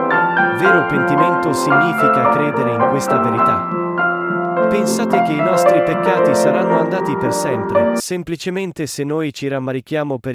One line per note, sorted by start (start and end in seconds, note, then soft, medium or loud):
0.00 0.15 E2 medium
0.00 0.13 E3 soft
0.00 0.15 G3 soft
0.00 0.15 C4 soft
0.00 0.15 G4 medium
0.00 0.15 C5 medium
0.00 0.16 E5 medium
0.00 0.15 F5 medium
0.00 0.15 G5 medium
0.00 0.15 C6 medium
0.00 0.15 E6 medium
0.00 0.12 F6 medium
0.00 0.15 G6 medium
0.11 1.68 F2 medium
0.11 0.37 A5 medium
0.11 0.37 F6 medium
0.11 0.38 A6 loud
0.37 0.82 F3 soft
0.37 0.64 G5 medium
0.37 0.65 G6 medium
0.65 1.09 A4 soft
0.65 1.16 F5 medium
0.65 1.15 C6 medium
0.65 1.19 F6 medium
0.94 1.36 F3 soft
1.18 1.62 C4 soft
1.18 1.68 C5 medium
1.18 1.68 A5 medium
1.18 1.71 C6 medium
1.45 1.72 C3 soft
1.70 2.24 D2 medium
1.70 1.97 F5 medium
1.70 1.97 D6 medium
1.70 1.98 F6 medium
1.98 2.24 C4 soft
1.98 2.24 A4 soft
1.98 2.24 E5 medium
1.98 2.25 E6 medium
2.25 2.80 A#1 medium
2.25 2.77 D5 medium
2.25 2.77 A#5 medium
2.25 2.80 D6 medium
2.54 2.79 A#3 soft
2.54 2.79 A#4 soft
2.80 3.39 C2 medium
2.80 3.08 C5 medium
2.80 3.08 G5 medium
2.80 3.10 C6 medium
3.08 3.37 A#3 soft
3.08 3.38 G4 soft
3.08 3.38 E5 soft
3.08 3.36 E6 medium
3.37 5.08 F2 soft
3.37 3.96 E5 medium
3.37 3.95 C6 medium
3.37 3.99 E6 medium
3.71 4.18 F3 soft
3.98 4.47 F4 soft
3.98 4.82 F5 soft
3.98 4.82 C6 soft
3.98 4.85 F6 medium
4.30 4.75 F3 soft
4.57 5.04 A3 soft
4.57 5.14 C5 medium
4.87 5.15 C3 soft
5.09 6.66 F2 medium
5.09 5.41 F5 medium
5.39 5.84 F3 soft
5.39 5.53 E5 medium
5.53 5.67 C5 medium
5.66 6.10 F4 soft
5.66 6.06 D5 medium
5.94 6.36 F3 soft
6.06 6.20 A#4 medium
6.17 6.62 A3 soft
6.17 6.71 C5 medium
6.46 6.72 C3 soft
6.70 8.00 F2 medium
6.70 7.50 A#4 medium
6.98 7.41 G3 soft
7.25 7.68 D4 medium
7.51 7.93 G3 soft
7.75 8.00 A#3 medium
7.75 8.00 D5 medium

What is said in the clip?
Vero pentimento significa credere in questa verità. Pensate che i nostri peccati saranno andati per sempre, semplicemente se noi ci rammarichiamo per